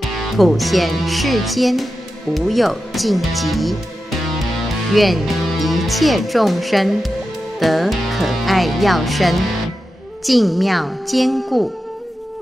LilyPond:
<<
  \new Staff \with { instrumentName = "String section" } { \time 4/4 \key a \minor \tempo 4 = 103 <a e' b' c''>1~ | <a e' b' c''>1~ | <a e' b' c''>1~ | <a e' b' c''>1 |
<a e' b' c''>8 r2. r8 | }
  \new Staff \with { instrumentName = "Distorted electric guitar" } { \clef bass \time 4/4 \key a \minor a,8 a,8 e4 a,8 r4. | r4. e8 a,8 r8 dis8 bes,8 | a,8 a,8 e4 a,8 r4. | r4. bes,2 d8 |
<a, e a>8 r2. r8 | }
  \new Staff \with { instrumentName = "Distorted electric guitar" } { \clef bass \time 4/4 \key a \minor a,8 a,8 e4 a,8 r4. | r4. e8 a,8 r8 dis8 bes,8 | a,8 a,8 e4 a,8 r4. | r4. bes,2 d8 |
<a, e a>8 r2. r8 | }
  \new Staff \with { instrumentName = "Distorted electric guitar" } { \clef bass \time 4/4 \key a \minor a,8 a,8 e4 a,8 r4. | r4. e8 a,8 r8 dis8 bes,8 | a,8 a,8 e4 a,8 r4. | r4. bes,2 d8 |
<a, e a>8 r2. r8 | }
  \new Staff \with { instrumentName = "Picked electric bass" } { \clef bass \time 4/4 \key a \minor a,,8 a,,8 e,4 a,,8 r4. | r4. e,8 a,,8 r8 dis,8 bes,,8 | a,,8 a,,8 e,4 a,,8 r4. | r4. bes,,2 d,8 |
a,,8 r2. r8 | }
  \new DrumStaff \with { instrumentName = "Drums" } \drummode { \time 4/4 <bd cymr>8 cymr8 <cymr sn>8 cymr8 <bd cymr>8 cymr8 <cymr sn>8 cymr8 | <bd cymr>8 cymr8 <cymr sn>8 <bd cymr>8 <bd cymr>8 cymr8 <cymr sn>8 <bd cymr>8 | <cymc bd>8 cymr8 <cymr sn>8 cymr8 <bd cymr>8 cymr8 <cymr sn>8 cymr8 | <bd cymr>8 cymr8 <cymr sn>8 <bd cymr>8 cymr8 cymr8 sn8 sn16 sn16 |
<bd tomfh>4 r4 r4 r4 | }
>>